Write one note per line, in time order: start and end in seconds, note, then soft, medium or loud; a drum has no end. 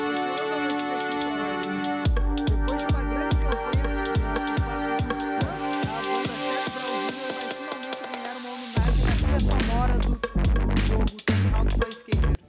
0.00 2.02 D4 medium
0.00 8.35 D4 medium
0.00 2.02 F#4 medium
0.00 2.02 A4 medium
0.00 2.05 A4 medium
0.00 2.02 F#5 medium
0.00 2.05 F#5 medium
0.16 closed hi-hat soft
0.37 closed hi-hat medium
0.70 closed hi-hat medium
0.79 closed hi-hat medium
1.00 closed hi-hat soft
1.12 closed hi-hat soft
1.21 closed hi-hat medium
1.21 swell medium
1.63 closed hi-hat medium
1.84 closed hi-hat soft
2.05 8.31 D4 medium
2.05 5.38 G4 medium
2.05 5.38 A#4 medium
2.05 8.31 G5 medium
2.05 kick medium
2.05 closed hi-hat medium
2.05 riser medium
2.17 cross-stick medium
2.38 closed hi-hat medium
2.47 kick medium
2.47 closed hi-hat medium
2.68 closed hi-hat medium
2.73 5.94 A#4 medium
2.79 closed hi-hat soft
2.89 kick loud
2.89 closed hi-hat medium
3.31 kick loud
3.31 closed hi-hat medium
3.48 8.35 G5 medium
3.52 cross-stick medium
3.52 closed hi-hat medium
3.73 kick medium
3.73 closed hi-hat medium
3.84 cross-stick soft
4.05 closed hi-hat medium
4.15 kick medium
4.15 closed hi-hat medium
4.36 cross-stick medium
4.36 closed hi-hat medium
4.47 closed hi-hat soft
4.57 kick medium
4.57 closed hi-hat medium
4.99 kick loud
4.99 closed hi-hat medium
5.10 cross-stick medium
5.20 closed hi-hat medium
5.41 8.32 G4 medium
5.41 8.32 C5 medium
5.41 kick loud
5.41 closed hi-hat medium
5.62 8.35 C5 medium
5.73 closed hi-hat soft
5.83 kick loud
5.83 closed hi-hat medium
6.04 closed hi-hat medium
6.15 closed hi-hat medium
6.25 kick loud
6.25 closed hi-hat medium
6.67 kick loud
6.67 closed hi-hat medium
6.88 closed hi-hat medium
7.09 kick loud
7.09 closed hi-hat medium
7.30 kick loud
7.41 closed hi-hat medium
7.51 kick loud
7.51 closed hi-hat medium
7.72 kick loud
7.72 closed hi-hat medium
7.83 closed hi-hat soft
7.93 kick loud
7.93 closed hi-hat medium
8.04 kick medium
8.14 kick loud
8.25 kick medium
8.77 9.17 G1 loud
8.77 kick loud
8.77 closed hi-hat medium
8.77 crash loud
8.77 sub drop medium
8.88 cross-stick medium
9.09 kick medium
9.09 snare soft
9.09 closed hi-hat medium
9.19 9.38 D2 medium
9.19 closed hi-hat medium
9.40 9.80 G1 medium
9.40 closed hi-hat medium
9.51 closed hi-hat medium
9.60 snare loud
9.60 closed hi-hat medium
9.81 10.12 G1 loud
10.03 closed hi-hat medium
10.23 cross-stick medium
10.23 closed hi-hat medium
10.35 10.96 G1 loud
10.44 kick loud
10.44 closed hi-hat medium
10.56 cross-stick soft
10.77 snare soft
10.77 closed hi-hat medium
10.86 closed hi-hat medium
10.98 11.06 G1 loud
11.07 closed hi-hat medium
11.19 closed hi-hat medium
11.28 11.48 G2 medium
11.28 snare loud
11.28 closed hi-hat medium
11.49 11.80 G1 loud
11.70 closed hi-hat medium
11.82 cross-stick medium
11.91 closed hi-hat medium
12.12 12.35 D2 loud
12.12 kick loud
12.12 closed hi-hat medium
12.24 cross-stick soft